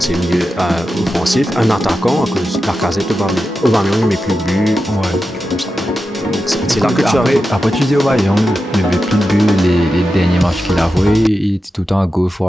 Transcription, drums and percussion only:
0.04 kick, open hi-hat
0.14 snare
0.22 open hi-hat
0.32 snare
0.41 snare, open hi-hat
0.59 kick, open hi-hat
0.69 snare
0.78 open hi-hat
0.88 snare
0.97 open hi-hat
1.07 snare
1.15 snare, open hi-hat
1.25 snare
1.33 open hi-hat
1.44 closed hi-hat
1.52 kick, open hi-hat
1.62 snare
1.71 open hi-hat
1.81 closed hi-hat
1.89 snare, open hi-hat
2.08 kick, open hi-hat
2.26 open hi-hat
2.36 snare
2.45 open hi-hat
2.55 closed hi-hat
2.63 snare, open hi-hat
2.73 snare
2.82 open hi-hat
2.92 kick
3.00 kick, open hi-hat
3.10 snare
3.19 open hi-hat
3.29 snare
3.37 snare, open hi-hat
3.56 kick, open hi-hat
3.66 snare
3.74 snare, open hi-hat
3.84 snare
3.93 snare, open hi-hat
4.11 kick, open hi-hat
4.30 open hi-hat
4.40 closed hi-hat
4.48 snare, open hi-hat
4.66 open hi-hat
4.77 snare, closed hi-hat
4.85 open hi-hat
5.03 snare, open hi-hat
5.22 snare, open hi-hat
5.40 open hi-hat
5.51 closed hi-hat
5.59 open hi-hat
5.78 snare, open hi-hat
5.96 snare, open hi-hat
6.15 open hi-hat
6.33 open hi-hat
6.52 snare, open hi-hat
6.70 snare, open hi-hat
6.89 open hi-hat
6.99 snare
7.07 open hi-hat
7.26 snare, open hi-hat
7.36 closed hi-hat
7.44 snare, open hi-hat
7.63 snare, open hi-hat
7.73 closed hi-hat
7.81 snare, open hi-hat
8.00 snare, open hi-hat
8.19 snare, open hi-hat
8.37 snare, open hi-hat
8.47 closed hi-hat
8.56 snare, open hi-hat
8.74 snare, open hi-hat
8.93 snare, open hi-hat
9.03 snare
9.11 snare, open hi-hat
9.21 snare
9.30 snare, open hi-hat
9.40 snare
9.48 snare, open hi-hat
9.58 snare, open hi-hat
10.41 kick, open hi-hat, crash
10.51 snare
10.60 open hi-hat
10.70 closed hi-hat
10.78 snare, open hi-hat
10.97 kick, open hi-hat
11.15 open hi-hat

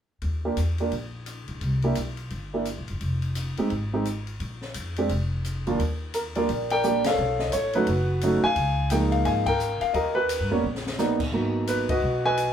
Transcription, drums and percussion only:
0.22 kick, ride
0.57 hi-hat pedal, ride
0.78 ride
0.92 kick, ride
1.26 hi-hat pedal, ride
1.48 ride
1.61 kick, ride
1.82 ride
1.95 hi-hat pedal, ride
2.17 ride
2.30 kick, ride
2.65 hi-hat pedal, ride
2.88 ride
3.01 kick, ride
3.22 ride
3.35 hi-hat pedal, ride
3.57 ride
3.70 kick, ride
4.05 hi-hat pedal, ride
4.27 ride
4.40 kick, ride
4.62 snare
4.74 hi-hat pedal, ride
4.96 ride
5.09 kick, ride
5.44 hi-hat pedal, ride
5.67 ride
5.79 kick, ride
6.14 hi-hat pedal, ride
6.35 ride
6.49 kick, ride
6.70 ride
6.83 hi-hat pedal
7.04 snare, ride
7.39 snare
7.52 hi-hat pedal, ride
7.73 ride
7.87 kick, ride
8.21 hi-hat pedal, ride
8.56 kick, ride
8.90 hi-hat pedal, ride
9.12 ride
9.25 kick, ride
9.46 kick, ride
9.59 hi-hat pedal
9.81 ride
9.94 kick, ride
10.29 hi-hat pedal, ride
10.75 snare
10.87 snare
10.98 snare, hi-hat pedal
11.20 kick, crash
11.33 kick
11.67 hi-hat pedal, ride
11.89 kick, ride
12.37 hi-hat pedal, ride

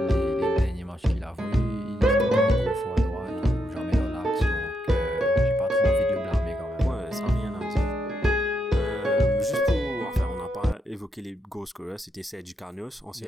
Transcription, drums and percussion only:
0.11 kick
0.58 kick
1.06 kick
1.54 kick
2.02 kick
2.50 kick
2.98 kick
3.45 kick
3.93 kick
4.41 kick
4.90 kick
5.37 kick
5.85 kick
6.34 kick
6.81 kick
7.29 kick
7.77 kick
8.24 kick
8.72 kick
9.20 kick
9.68 kick
10.16 kick
10.64 kick

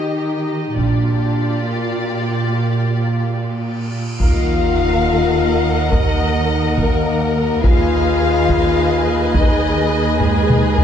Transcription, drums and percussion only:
0.78 taiko
4.20 taiko
5.92 taiko
6.78 taiko
7.64 taiko
8.49 taiko
9.35 taiko
10.20 taiko low-mid
10.50 taiko mid
10.78 taiko low

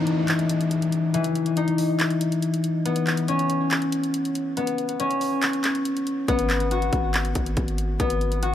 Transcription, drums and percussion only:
0.07 closed hi-hat
0.28 clap, closed hi-hat
0.39 closed hi-hat
0.49 closed hi-hat
0.61 closed hi-hat
0.71 closed hi-hat
0.82 closed hi-hat
0.92 closed hi-hat
1.14 closed hi-hat
1.24 closed hi-hat
1.35 closed hi-hat
1.46 closed hi-hat
1.57 closed hi-hat
1.68 closed hi-hat
1.78 open hi-hat
2.00 clap, closed hi-hat
2.10 closed hi-hat
2.21 closed hi-hat
2.32 closed hi-hat
2.42 closed hi-hat
2.54 closed hi-hat
2.64 closed hi-hat
2.86 closed hi-hat
2.96 closed hi-hat
3.07 clap, closed hi-hat
3.17 closed hi-hat
3.28 closed hi-hat
3.39 closed hi-hat
3.50 closed hi-hat
3.71 clap, closed hi-hat
3.82 closed hi-hat
3.92 closed hi-hat
4.04 closed hi-hat
4.14 closed hi-hat
4.25 closed hi-hat
4.35 closed hi-hat
4.57 closed hi-hat
4.67 closed hi-hat
4.78 closed hi-hat
4.89 closed hi-hat
5.00 closed hi-hat
5.11 closed hi-hat
5.21 open hi-hat
5.42 clap, closed hi-hat
5.53 closed hi-hat
5.64 clap, closed hi-hat
5.75 closed hi-hat
5.85 closed hi-hat
5.97 closed hi-hat
6.07 closed hi-hat
6.28 kick, closed hi-hat
6.39 closed hi-hat
6.50 clap, closed hi-hat
6.60 closed hi-hat
6.71 closed hi-hat
6.82 closed hi-hat
6.93 kick, closed hi-hat
7.14 clap, closed hi-hat
7.25 closed hi-hat
7.35 kick, closed hi-hat
7.46 closed hi-hat
7.57 kick, closed hi-hat
7.68 closed hi-hat
7.78 closed hi-hat
8.00 kick, closed hi-hat
8.10 closed hi-hat
8.21 closed hi-hat
8.32 closed hi-hat
8.43 closed hi-hat

